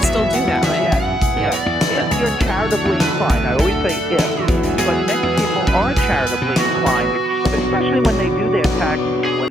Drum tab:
CC |----------------|----------------|----------------|--x-------x-----|
HH |x-x-x-x-x-x-x-xx|x-x-x-x-x-x-x-xx|x-x-x-x-x-x-x-x-|----------------|
SD |----o-------o---|----o-------o---|----o-------o---|--o---o---o-----|
BD |o-----o-o-------|o-----o-o-----o-|------o-o-------|--o---o---o-----|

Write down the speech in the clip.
still do that, right? Yes, Yes. That- If you're charitably inclined, I always say if, but many people are charitably inclined, especially when they do their taxes. When